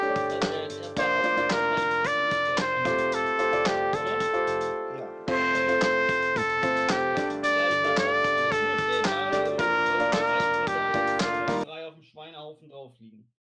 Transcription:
Already playing: G2 D3 A3 D4 G4 A4 C5 D5
0.02 A3 D4 G4 C#5, closed hi-hat
0.10 D5
0.16 G1, kick, closed hi-hat
0.30 closed hi-hat
0.42 G1, snare, clap
0.70 G1, closed hi-hat
0.83 closed hi-hat
0.96 F1 F3 A#3 D4 F4 C5 D5, kick, closed hi-hat
1.23 A#3 D4 F4 D5, closed hi-hat
1.36 F1 A#3 D4 F4 D5, closed hi-hat
1.50 F1 A#4, snare, clap
1.77 F1, kick, closed hi-hat
1.91 closed hi-hat
2.05 D5, kick, closed hi-hat
2.31 F1, kick, closed hi-hat
2.45 closed hi-hat
2.58 F1 C5, snare, clap
2.85 F1 C3 A3 F4 G4 C5, kick, snare, closed hi-hat
2.98 closed hi-hat
3.12 A4, closed hi-hat
3.26 closed hi-hat
3.38 A3 F4 G4 C5, closed hi-hat
3.52 F1 A3 F4 G4 D5, closed hi-hat
3.66 F1 G4, snare, clap
3.93 F1 A4, kick, closed hi-hat
4.07 closed hi-hat
4.20 kick, closed hi-hat
4.33 A3 F4 G4 C5, closed hi-hat
4.47 F1, closed hi-hat
4.61 closed hi-hat
5.27 F1 C3 A3 C4 F4 C5, kick, crash
5.55 F1, closed hi-hat
5.67 A3 C4 F4 C5, closed hi-hat
5.82 F1 C5, snare, clap
6.09 F1, kick, closed hi-hat
6.22 closed hi-hat
6.36 F1 A4, kick, closed hi-hat
6.50 closed hi-hat
6.62 G1 A3 C4 F4 C5, kick, closed hi-hat
6.77 closed hi-hat
6.89 F1 G4, snare, clap
7.15 G1 G2 D3 A3 D4 G4 D5, kick, snare, closed hi-hat
7.30 closed hi-hat
7.44 D5, closed hi-hat
7.58 closed hi-hat
7.70 G1, closed hi-hat
7.84 A3 D4 G4 F5, closed hi-hat
7.97 G1 D5, snare, clap
8.24 G1, kick, closed hi-hat
8.38 closed hi-hat
8.52 G1 A4, kick, closed hi-hat
8.78 G1, kick, closed hi-hat
8.92 closed hi-hat
9.05 G1 G4, snare, clap
9.32 G1 A3 D4 G4 D5, snare, closed hi-hat
9.45 closed hi-hat
9.59 F1 F3 A#3 D4 F4 A#4 D5, kick, closed hi-hat
9.86 F1, closed hi-hat
9.99 A#3 D4 F4 D5, closed hi-hat
10.13 F1 A#4, snare, clap
10.27 closed hi-hat
10.40 F1, kick, closed hi-hat
10.54 closed hi-hat
10.67 F1 G4, kick, closed hi-hat
10.93 G1 A#3 D4 F4 D5, kick, closed hi-hat
11.07 closed hi-hat
11.20 F1 F4, snare, clap
11.34 closed hi-hat
11.47 D#2 A#2 G3 D#4 F4 A#4, kick, snare, open hi-hat

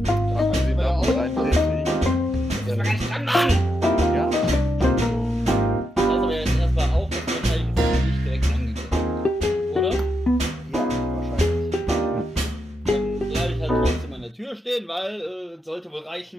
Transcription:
0.04 G#1, brush sweep, snare
0.08 F4 F5
0.39 D#4 D#5
0.53 C2, snare, hi-hat pedal
1.02 D2, brush sweep, snare
1.08 C4 C5
1.36 G#3 A#3 C4 D#4 G4
1.51 D#2, snare, hi-hat pedal
1.56 D#4 D#5
1.85 G#3 C4 D#4 F4 G4, snare
2.01 F2, brush sweep, snare
2.06 C4 C5
2.34 muted upright bass stroke, kick
2.50 G#2, snare, hi-hat pedal
2.83 snare
3.00 A#2, brush sweep, snare
3.35 F4 F5
3.49 F2 G4 G5, snare, hi-hat pedal
3.81 A#3 C4 D#4 E4 F4 G4 E5, snare
3.97 D#2, brush sweep, snare
4.02 F4 F5
4.31 D#4 D#5, snare
4.47 C2, snare, hi-hat pedal
4.52 D4 D5
4.80 A#3 C4 D#4 F4 G4, kick, snare
4.84 C5
4.97 A#1, brush sweep, snare
5.02 A#3 A#4
5.46 G#1 A#3 C4 D#4 F4 G4, snare, hi-hat pedal
5.79 muted upright bass stroke
5.96 G1 G3 B3 D4 F4 G4, brush sweep, snare
6.45 B1, snare, hi-hat pedal
6.78 snare
6.94 D#2
7.11 snare
7.27 snare
7.43 A#1, snare, hi-hat pedal
7.77 A#3 C4 D#4 F4 A#4, kick, crash
7.93 C2, brush sweep, snare
8.42 D2, snare, hi-hat pedal
8.75 snare
8.91 D#2 A#3 C4 D#4 F4 G#4, brush sweep, snare
9.25 G4
9.41 F2 G#4, snare, hi-hat pedal
9.76 F#4
9.90 C#2 G4, brush sweep, snare
10.26 B3
10.40 D#2, snare, hi-hat pedal
10.73 B3 C#4 D#4 F4 G#4, muted upright bass stroke, snare
10.89 B1, brush sweep, snare
11.38 E2 G#4, snare, hi-hat pedal
11.71 G4, snare
11.87 D#2 A#3 D4 D#4 F4 G4, brush sweep, snare
12.35 D2, snare, hi-hat pedal
12.85 G1 G#4, brush sweep, snare
13.21 G4
13.34 A#1, snare, hi-hat pedal
13.69 B3 C#4 D#4 F#4 A4
13.84 D#2, brush sweep, snare
14.18 muted upright bass stroke

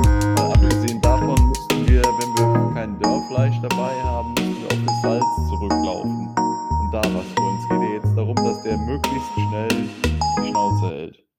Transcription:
0.04 G#2, kick, closed hi-hat
0.21 closed hi-hat
0.37 D#3 G#3 B3 D#4 G#4 G#5, closed hi-hat
0.55 G#2, kick
0.70 cross-stick, closed hi-hat
0.88 closed hi-hat
1.03 G#2 D#4 G#4 A#5, kick, closed hi-hat
1.21 D#3 G#3 B3 D#4 G#4
1.37 kick, closed hi-hat
1.55 closed hi-hat
1.70 D#3 G#3 B3 D#4 G#4, cross-stick, snare, closed hi-hat
1.88 kick
2.04 A#5, cross-stick, closed hi-hat
2.21 closed hi-hat
2.37 A#2 D#4 G#4, closed hi-hat
2.55 D#3 G#3 B3 D#4 G#4
2.70 D#2
3.04 F#3 A#3 D#4 F#4 G#5
3.37 A#2
3.70 F#3 A#3 D#4 F#4 A#5, cross-stick, snare
4.04 D#2
4.37 F#3 A#3 D#4 F#4, cross-stick, snare
4.70 A#2, cross-stick, snare
4.88 G#5
5.04 F#3 A#3 D#4 F#4
5.21 A#5
5.37 D#2
5.70 F#3 A#3 D#4 F#4 G#5
6.04 A#2
6.37 F#3 A#3 D#4 F#4 A#5
6.70 D#2
7.03 F#3 A#3 D#4 F#4, cross-stick, snare
7.37 A#2 A#5, cross-stick
7.70 F#3 A#3 D#4 F#4
8.04 G#2
8.37 G#3 B3 D#4 G#4 G#5
8.70 D#2
9.04 G#3 B3 D#4 G#4 A#5, cross-stick, snare
9.37 G#2
9.70 G#3 B3 D#4 F4, cross-stick, snare
10.04 D#2, cross-stick, snare
10.21 G#5
10.37 G#3 B3 D#4 G#4
10.55 A#5
10.70 G#2

